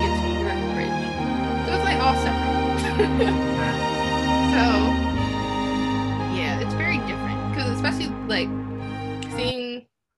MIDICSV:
0, 0, Header, 1, 11, 480
1, 0, Start_track
1, 0, Tempo, 966184
1, 584, Time_signature, 4, 2, 24, 8
1, 1069, Tempo, 996678
1, 2029, Tempo, 1034483
1, 4520, End_track
2, 0, Start_track
2, 0, Title_t, "Flute"
2, 0, Program_c, 0, 73
2, 0, Note_on_c, 0, 82, 106
2, 65, Note_off_c, 0, 82, 0
2, 219, Note_on_c, 0, 79, 93
2, 334, Note_off_c, 0, 79, 0
2, 337, Note_on_c, 0, 80, 107
2, 583, Note_on_c, 0, 79, 104
2, 591, Note_off_c, 0, 80, 0
2, 1411, Note_off_c, 0, 79, 0
2, 1540, Note_on_c, 0, 82, 113
2, 2480, Note_off_c, 0, 82, 0
2, 2504, Note_on_c, 0, 82, 99
2, 2979, Note_on_c, 0, 80, 74
2, 2986, Note_off_c, 0, 82, 0
2, 3938, Note_off_c, 0, 80, 0
2, 4186, Note_on_c, 0, 79, 74
2, 4426, Note_on_c, 0, 77, 71
2, 4433, Note_off_c, 0, 79, 0
2, 4520, Note_off_c, 0, 77, 0
2, 4520, End_track
3, 0, Start_track
3, 0, Title_t, "Violin section"
3, 0, Program_c, 1, 48
3, 0, Note_on_c, 1, 82, 121
3, 226, Note_off_c, 1, 82, 0
3, 228, Note_on_c, 1, 79, 100
3, 344, Note_off_c, 1, 79, 0
3, 345, Note_on_c, 1, 80, 106
3, 584, Note_off_c, 1, 80, 0
3, 589, Note_on_c, 1, 79, 117
3, 1545, Note_on_c, 1, 82, 121
3, 1548, Note_off_c, 1, 79, 0
3, 2501, Note_off_c, 1, 82, 0
3, 2506, Note_on_c, 1, 82, 107
3, 2971, Note_off_c, 1, 82, 0
3, 2986, Note_on_c, 1, 80, 79
3, 3942, Note_off_c, 1, 80, 0
3, 4187, Note_on_c, 1, 79, 80
3, 4412, Note_off_c, 1, 79, 0
3, 4437, Note_on_c, 1, 77, 87
3, 4520, Note_off_c, 1, 77, 0
3, 4520, End_track
4, 0, Start_track
4, 0, Title_t, "Violin section"
4, 0, Program_c, 2, 48
4, 0, Note_on_c, 2, 75, 105
4, 215, Note_off_c, 2, 75, 0
4, 232, Note_on_c, 2, 70, 89
4, 348, Note_off_c, 2, 70, 0
4, 354, Note_on_c, 2, 72, 97
4, 587, Note_on_c, 2, 70, 97
4, 589, Note_off_c, 2, 72, 0
4, 1544, Note_on_c, 2, 75, 117
4, 1547, Note_off_c, 2, 70, 0
4, 2482, Note_off_c, 2, 75, 0
4, 2501, Note_on_c, 2, 74, 92
4, 2969, Note_off_c, 2, 74, 0
4, 2972, Note_on_c, 2, 72, 69
4, 3916, Note_off_c, 2, 72, 0
4, 4175, Note_on_c, 2, 70, 69
4, 4406, Note_off_c, 2, 70, 0
4, 4426, Note_on_c, 2, 70, 73
4, 4520, Note_off_c, 2, 70, 0
4, 4520, End_track
5, 0, Start_track
5, 0, Title_t, "Cor anglais"
5, 0, Program_c, 3, 69
5, 590, Note_on_c, 3, 70, 93
5, 1529, Note_off_c, 3, 70, 0
5, 1552, Note_on_c, 3, 70, 85
5, 2509, Note_on_c, 3, 68, 67
5, 2516, Note_off_c, 3, 70, 0
5, 2977, Note_off_c, 3, 68, 0
5, 2980, Note_on_c, 3, 68, 72
5, 4252, Note_off_c, 3, 68, 0
5, 4427, Note_on_c, 3, 70, 60
5, 4501, Note_off_c, 3, 70, 0
5, 4520, End_track
6, 0, Start_track
6, 0, Title_t, "Harp"
6, 0, Program_c, 4, 46
6, 0, Note_on_c, 4, 51, 82
6, 0, Note_on_c, 4, 53, 60
6, 0, Note_on_c, 4, 55, 67
6, 0, Note_on_c, 4, 58, 62
6, 0, Note_on_c, 4, 63, 55
6, 0, Note_on_c, 4, 65, 72
6, 0, Note_on_c, 4, 70, 66
6, 0, Note_on_c, 4, 77, 77
6, 0, Note_on_c, 4, 82, 72
6, 104, Note_off_c, 4, 63, 0
6, 110, Note_on_c, 4, 63, 71
6, 217, Note_off_c, 4, 55, 0
6, 223, Note_on_c, 4, 55, 68
6, 340, Note_off_c, 4, 63, 0
6, 346, Note_on_c, 4, 63, 71
6, 369, Note_off_c, 4, 53, 0
6, 456, Note_off_c, 4, 55, 0
6, 462, Note_on_c, 4, 55, 70
6, 485, Note_off_c, 4, 58, 0
6, 581, Note_off_c, 4, 51, 0
6, 587, Note_on_c, 4, 51, 89
6, 602, Note_off_c, 4, 77, 0
6, 603, Note_off_c, 4, 65, 0
6, 707, Note_on_c, 4, 58, 58
6, 823, Note_off_c, 4, 63, 0
6, 829, Note_on_c, 4, 63, 62
6, 947, Note_on_c, 4, 72, 68
6, 1065, Note_off_c, 4, 70, 0
6, 1071, Note_on_c, 4, 70, 72
6, 1309, Note_on_c, 4, 84, 75
6, 1423, Note_off_c, 4, 82, 0
6, 1429, Note_on_c, 4, 82, 69
6, 1538, Note_off_c, 4, 84, 0
6, 1543, Note_on_c, 4, 84, 75
6, 1784, Note_off_c, 4, 72, 0
6, 1901, Note_off_c, 4, 63, 0
6, 1907, Note_on_c, 4, 63, 61
6, 2026, Note_off_c, 4, 58, 0
6, 2032, Note_on_c, 4, 58, 66
6, 2138, Note_off_c, 4, 63, 0
6, 2254, Note_off_c, 4, 58, 0
6, 2260, Note_on_c, 4, 58, 60
6, 2347, Note_off_c, 4, 55, 0
6, 2377, Note_on_c, 4, 63, 56
6, 2464, Note_off_c, 4, 51, 0
6, 2506, Note_on_c, 4, 44, 71
6, 2518, Note_off_c, 4, 58, 0
6, 2521, Note_off_c, 4, 70, 0
6, 2522, Note_off_c, 4, 82, 0
6, 2622, Note_on_c, 4, 51, 51
6, 2745, Note_on_c, 4, 56, 54
6, 2856, Note_off_c, 4, 63, 0
6, 2861, Note_on_c, 4, 63, 56
6, 2989, Note_on_c, 4, 72, 58
6, 3103, Note_on_c, 4, 68, 57
6, 3223, Note_on_c, 4, 75, 58
6, 3334, Note_off_c, 4, 84, 0
6, 3340, Note_on_c, 4, 84, 54
6, 3454, Note_off_c, 4, 75, 0
6, 3460, Note_on_c, 4, 75, 60
6, 3578, Note_off_c, 4, 68, 0
6, 3584, Note_on_c, 4, 68, 57
6, 3692, Note_off_c, 4, 63, 0
6, 3698, Note_on_c, 4, 63, 53
6, 3817, Note_off_c, 4, 56, 0
6, 3822, Note_on_c, 4, 56, 53
6, 3943, Note_off_c, 4, 51, 0
6, 3948, Note_on_c, 4, 51, 50
6, 4062, Note_off_c, 4, 56, 0
6, 4067, Note_on_c, 4, 56, 49
6, 4187, Note_off_c, 4, 51, 0
6, 4192, Note_on_c, 4, 51, 50
6, 4310, Note_off_c, 4, 56, 0
6, 4315, Note_on_c, 4, 56, 49
6, 4316, Note_off_c, 4, 44, 0
6, 4434, Note_on_c, 4, 46, 69
6, 4446, Note_off_c, 4, 63, 0
6, 4446, Note_off_c, 4, 75, 0
6, 4446, Note_off_c, 4, 84, 0
6, 4449, Note_off_c, 4, 68, 0
6, 4451, Note_off_c, 4, 51, 0
6, 4451, Note_off_c, 4, 56, 0
6, 4451, Note_off_c, 4, 72, 0
6, 4520, Note_off_c, 4, 46, 0
6, 4520, End_track
7, 0, Start_track
7, 0, Title_t, "Clarinet"
7, 0, Program_c, 5, 71
7, 579, Note_on_c, 5, 60, 93
7, 1523, Note_off_c, 5, 60, 0
7, 1538, Note_on_c, 5, 60, 89
7, 2479, Note_off_c, 5, 60, 0
7, 2505, Note_on_c, 5, 60, 73
7, 2971, Note_off_c, 5, 60, 0
7, 2978, Note_on_c, 5, 60, 72
7, 4252, Note_off_c, 5, 60, 0
7, 4428, Note_on_c, 5, 62, 58
7, 4502, Note_off_c, 5, 62, 0
7, 4520, End_track
8, 0, Start_track
8, 0, Title_t, "Viola section"
8, 0, Program_c, 6, 48
8, 0, Note_on_c, 6, 55, 84
8, 0, Note_on_c, 6, 65, 82
8, 563, Note_off_c, 6, 55, 0
8, 583, Note_on_c, 6, 63, 84
8, 585, Note_off_c, 6, 65, 0
8, 585, Note_on_c, 6, 60, 81
8, 2482, Note_off_c, 6, 63, 0
8, 2483, Note_off_c, 6, 60, 0
8, 2504, Note_on_c, 6, 60, 70
8, 2505, Note_on_c, 6, 51, 69
8, 4312, Note_off_c, 6, 60, 0
8, 4426, Note_on_c, 6, 58, 60
8, 4520, Note_off_c, 6, 51, 0
8, 4520, Note_off_c, 6, 58, 0
8, 4520, End_track
9, 0, Start_track
9, 0, Title_t, "French horn section"
9, 0, Program_c, 7, 60
9, 0, Note_on_c, 7, 55, 83
9, 0, Note_on_c, 7, 65, 81
9, 508, Note_off_c, 7, 55, 0
9, 508, Note_off_c, 7, 65, 0
9, 592, Note_on_c, 7, 60, 96
9, 594, Note_on_c, 7, 58, 89
9, 1530, Note_off_c, 7, 60, 0
9, 1531, Note_off_c, 7, 58, 0
9, 1549, Note_on_c, 7, 60, 89
9, 1551, Note_on_c, 7, 58, 96
9, 2484, Note_off_c, 7, 60, 0
9, 2485, Note_off_c, 7, 58, 0
9, 2509, Note_on_c, 7, 60, 69
9, 2511, Note_on_c, 7, 56, 72
9, 2973, Note_off_c, 7, 60, 0
9, 2978, Note_off_c, 7, 56, 0
9, 2983, Note_on_c, 7, 56, 70
9, 2983, Note_on_c, 7, 60, 76
9, 4254, Note_off_c, 7, 56, 0
9, 4254, Note_off_c, 7, 60, 0
9, 4432, Note_on_c, 7, 58, 76
9, 4433, Note_on_c, 7, 62, 75
9, 4520, Note_off_c, 7, 58, 0
9, 4520, Note_off_c, 7, 62, 0
9, 4520, End_track
10, 0, Start_track
10, 0, Title_t, "Cello section"
10, 0, Program_c, 8, 48
10, 0, Note_on_c, 8, 39, 86
10, 574, Note_off_c, 8, 39, 0
10, 580, Note_on_c, 8, 39, 97
10, 2480, Note_off_c, 8, 39, 0
10, 2504, Note_on_c, 8, 44, 82
10, 4331, Note_off_c, 8, 44, 0
10, 4429, Note_on_c, 8, 46, 73
10, 4520, Note_off_c, 8, 46, 0
10, 4520, End_track
11, 0, Start_track
11, 0, Title_t, "Double bass section"
11, 0, Program_c, 10, 48
11, 0, Note_on_c, 10, 39, 86
11, 579, Note_off_c, 10, 39, 0
11, 585, Note_on_c, 10, 39, 90
11, 2483, Note_off_c, 10, 39, 0
11, 2505, Note_on_c, 10, 32, 79
11, 4331, Note_off_c, 10, 32, 0
11, 4430, Note_on_c, 10, 34, 74
11, 4520, Note_off_c, 10, 34, 0
11, 4520, End_track
0, 0, End_of_file